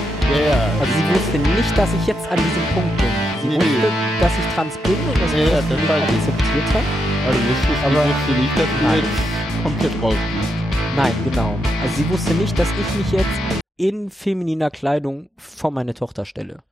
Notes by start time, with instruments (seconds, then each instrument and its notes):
Already playing: fingered electric bass A1, distorted electric guitar A2 E3, analog synth pad A4 E5 C6
0.22 fingered electric bass D#2, distorted electric guitar D#3 A#3 D#4, kick
0.53 fingered electric bass A1, distorted electric guitar A2 E3, kick, open hi-hat
0.84 fingered electric bass G2, distorted electric guitar G3 D4 G4
1.14 fingered electric bass A1, distorted electric guitar A2 E3, snare, open hi-hat
1.45 fingered electric bass A1, distorted electric guitar A2 E3 A3, kick
1.76 fingered electric bass A1, distorted electric guitar A2 E3, kick, open hi-hat
2.37 fingered electric bass D2, distorted electric guitar D3 A3 D4, snare, open hi-hat
2.69 fingered electric bass A1, distorted electric guitar A2 E3
2.99 fingered electric bass G2, distorted electric guitar G3 D4 G4, kick, open hi-hat
3.29 muted overdriven electric guitar stroke, muted distorted electric guitar stroke, muted fingered electric bass stroke
3.60 fingered electric bass A2, distorted electric guitar A3 E4 A4, snare, open hi-hat
4.22 fingered electric bass A1, distorted electric guitar A2 E3 A3, kick, open hi-hat
4.54 muted overdriven electric guitar stroke, muted distorted electric guitar stroke, muted fingered electric bass stroke
4.85 fingered electric bass A1, distorted electric guitar A2 E3, snare, open hi-hat
5.16 fingered electric bass D#2, distorted electric guitar D#3 A#3 D#4, kick
5.46 fingered electric bass A1, distorted electric guitar A2 E3, kick, open hi-hat
5.78 fingered electric bass G2, distorted electric guitar G3 D4 G4
6.08 fingered electric bass A1, distorted electric guitar A2 E3, snare, open hi-hat
6.39 fingered electric bass A1, distorted electric guitar A2 E3 A3, kick
6.70 fingered electric bass G1, distorted electric guitar G2 D3 G3, analog synth pad G4 D5 D6, kick, open hi-hat
7.31 fingered electric bass C2, distorted electric guitar C3 G3 C4, analog synth pad A4 E5 C6, snare, open hi-hat
7.63 fingered electric bass D2, distorted electric guitar D3 A3 D4, analog synth pad D5 D6, kick
7.95 open hi-hat
8.56 fingered electric bass A1, distorted electric guitar A2 E3 A3, analog synth pad A4 E5 C6, snare, open hi-hat
8.87 snare
9.03 snare
9.17 fingered electric bass A1, distorted electric guitar A2 E3 A3, kick, closed hi-hat
9.48 fingered electric bass A1, distorted electric guitar A2 E3, closed hi-hat
9.66 snare
9.79 fingered electric bass A1, distorted electric guitar A2 E3, snare, closed hi-hat
10.10 fingered electric bass A1, distorted electric guitar A2 E3 A3, kick, closed hi-hat
10.41 fingered electric bass A1, distorted electric guitar A2 E3, closed hi-hat
10.72 distorted electric guitar A2 E3 A3, kick, closed hi-hat
11.03 fingered electric bass E2, distorted electric guitar A2 E3, snare, closed hi-hat
11.33 fingered electric bass A1, distorted electric guitar A2 E3, kick, closed hi-hat
11.64 fingered electric bass A1, distorted electric guitar A2 E3 A3, kick, closed hi-hat
11.95 fingered electric bass A1, distorted electric guitar A2 E3, closed hi-hat
12.11 snare
12.26 fingered electric bass A1, distorted electric guitar A2 E3, snare, closed hi-hat
12.56 fingered electric bass A1, distorted electric guitar A2 E3 A3, kick, closed hi-hat
12.87 fingered electric bass C2, distorted electric guitar A2 E3, closed hi-hat
13.18 distorted electric guitar A2 E3 A3, kick, closed hi-hat
13.50 fingered electric bass F1, distorted electric guitar A2 E3, snare, closed hi-hat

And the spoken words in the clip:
Ja, ja. Also ich- sie wusste nicht, dass ich jetzt an diesem Punkt bin. Sie Nee, nee. wusste, dass ich trans bin und dass Ja, ich das für das mich akzeptiert habe. Aber du wusstest, Aber- die wusste nicht, dass du nein. jetzt komplett rausgehst. Nein, genau. Also sie wusste nicht, dass ich mich jetzt in femininer Kleidung vor meine Tochter stelle.